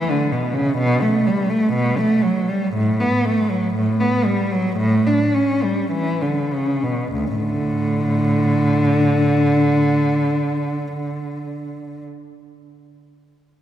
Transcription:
0.10 D3
0.32 B2
0.54 C#3
0.78 B2
1.02 A3
1.27 G3
1.50 A3
1.73 B2
1.98 A3
2.23 F#3
2.49 G3
2.74 A2
3.00 B3
3.25 A3
3.50 F#3
3.75 A2
4.00 B3
4.25 G3
4.51 F#3
4.77 A2
5.07 D4
5.34 C#4
5.63 G3
5.92 E3
6.22 D3
6.52 C#3
6.83 B2
7.13 D2
7.35 A2 D3

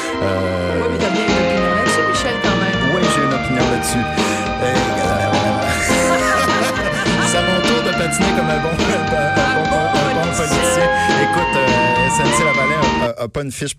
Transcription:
Already playing: G4 E5 C6
0.12 G3 A#3 C4 E4 A#4
0.69 G3 A#3 C4 E4 A#4 C5
1.00 F5, snare
1.14 snare
1.28 F1 G#3 C4 F4 G#4 C5 C6, kick, snare, crash
1.57 D#5, kick, ride
1.71 F1 G#3 G#4
1.85 G#1 G#3 C4 F4 A#4, snare, ride
2.15 A#3 A#4 D5, kick, ride
2.29 C2
2.44 A#1 G#3 A#3 D4 F4 G#4 A#4 D5 D6, kick, snare, ride
2.59 snare
2.73 A#1 A#3 A#4, kick, ride
2.87 D2
3.02 A#3 D4 F4 A#4 D#5, snare, ride
3.31 D2 F5, ride
3.59 D#2 A#3 D#4 G4 A#4 D#5 G5 D#6, kick, snare, ride
3.89 kick, ride
4.03 D#2
4.17 G2 A#3 D#4 G4 C5 G5, snare, ride
4.46 kick, ride
4.61 G1
4.74 G#1 C4 D#4 G#4 C5 D5 D6, kick, snare, ride
4.90 G3 D#4, snare
5.04 D#2 G#3 F4, kick, ride
5.18 G#1 G3 D#4
5.32 D#1 C4 D#4 C5 G#5, snare, ride
5.62 E1 F5, ride
5.89 F1 C4 F4 G#4 C5 C6, kick, snare, ride
6.19 D#5, kick, ride
6.33 F1 G#3 G#4
6.47 G#1 C4 F4 G#4 C5, snare, ride
6.75 A#3 A#4 D5, kick, ride
6.91 C2
7.05 A#1 A#3 D4 F4 A#4 F5 F6, kick, snare, ride
7.21 snare
7.34 A#1 F3 F4, kick, ride
7.50 D2
7.64 A#3 D4 F4 A#4, snare, ride
7.93 D2 F5, ride
8.20 D#2 A#3 D#4 G4 A#4 D#5 G5 D#6, kick, snare, ride
8.50 kick, ride
8.66 D#2
8.79 G2 A#3 D#4 G4 A#4 G5, snare, ride
9.07 kick, ride
9.22 G1
9.36 G#1 C4 D#4 G#4 C5 D5 D6, kick, snare, ride
9.65 D#2, kick, ride
9.80 G#1
9.93 D#1 C4 D#4 G#4 C5, snare, ride
10.23 E1 F5, ride
10.50 F1 C4 F4 G#4 C5 C6, kick, snare, ride
10.81 G#5, kick, ride
10.95 F1 G#3 G#4
11.08 G#1 C4 F4 G#4 C5, snare, ride
11.37 A#3 A#4 A#5, kick, ride
11.52 C2 F4 G#4 C5
11.66 A#1 G#3 A#3 D4 F4 G#4 A#4 D5 D6, kick, snare, ride
11.82 snare
11.94 A#1 A#3 A#4, kick, ride
12.10 D2
12.24 A#3 D4 F4 A#4 D5 C6, snare, ride
12.54 D2, ride
12.82 D#2 A#3 D#4 G4 A#4 D#5 A#5 D#6, kick, snare, ride

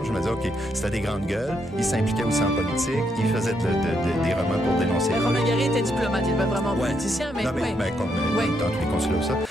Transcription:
Already playing: C2 E3 E4 C5 G5
0.00 G3
0.72 G3
0.97 D3
1.23 E3
1.47 F1 F2 F3 F4 F5
1.72 G1 G2 G3 G4 G5
1.96 A1 A2 A3 A4 A5
2.20 D2 D3 D4 D5 D6
2.69 C2 C3 C4 C5 C6
2.93 A#1 A#2 A#3 A#4 A#5
3.17 A1 A2 A3 A4 A5
3.41 A#1 A#2 A#3 A#4 A#5
3.65 G1 G2 G3 G4 G5
3.89 F1 F2 F3 F4 F5
4.14 E1 E2 E3 E4 E5
4.38 A1 A2 F3 C4 F4 A4 F5
4.61 G3 G4 G5
4.85 A3 A4 A5
5.11 A#1 A#2 D4 G4 D5 D6
5.35 A#3 A#4 A#5
5.85 C2 C3 A3 C4 F4 A4 A5
6.61 C2 C3 C4 E4
6.86 D3
7.11 E3
7.35 E1 E2 G#3 B3 E4 G#4 G#5
7.60 A3 A4 A5
7.83 B3 B4 B5
8.08 A1 A2 A3 C4 D4 D5 D6
8.57 C4 C5 C6
8.81 D2 F#3 D4 F#4 F#5
9.04 G3 G4 G5
9.29 A3 A4 A5

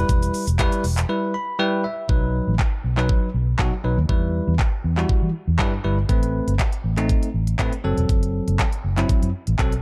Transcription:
Already playing: G3 E4 B4
0.09 E1, kick, closed hi-hat, shaker
0.23 closed hi-hat, shaker
0.34 open hi-hat, shaker
0.47 E1, closed hi-hat, shaker
0.59 G3 E4 B4, kick, clap, closed hi-hat, shaker
0.72 closed hi-hat, shaker
0.84 E1, open hi-hat, shaker
0.97 clap, closed hi-hat, shaker
1.09 G3 E4 B4
1.34 B5
1.59 G3 E4 B4 G5
1.84 E5
2.09 B1 F#3 D#4 B4, kick
2.48 A1
2.59 kick, clap
2.84 B1
2.97 F#3 D#4 B4, clap
3.09 kick
3.34 B1
3.59 B2 F#3 D#4 F#4, kick, clap
3.84 B1 F#3 D#4 B4
3.97 D#2
4.09 E2 G3 E4 B4, kick
4.47 E2
4.59 kick, clap
4.84 E2
4.97 G3 E4 F#4, clap
5.09 kick
5.22 E3
5.47 E2
5.59 G2 G3 E4 B4, kick, clap
5.84 G1 G3 E4 B4
6.09 A1 A3 C4 B4, kick, closed hi-hat
6.23 closed hi-hat
6.47 G1, closed hi-hat
6.59 kick, clap, closed hi-hat
6.72 closed hi-hat
6.84 A1
6.97 A3 C4 D#4, clap, closed hi-hat
7.09 kick, closed hi-hat
7.23 closed hi-hat
7.34 A1
7.47 closed hi-hat
7.59 A2 A3 C4 B4, kick, clap, closed hi-hat
7.73 closed hi-hat
7.84 F#1 F#3 C4 A4
7.98 E1, closed hi-hat
8.09 F#1, kick, closed hi-hat
8.23 closed hi-hat
8.48 F#1, closed hi-hat
8.59 kick, clap, closed hi-hat
8.72 closed hi-hat
8.84 F#1
8.97 F#3 C4 E4, clap, closed hi-hat
9.09 kick, closed hi-hat
9.23 F#2, closed hi-hat
9.47 A1, closed hi-hat
9.59 F#3 C4 A4, kick, clap, closed hi-hat
9.72 closed hi-hat

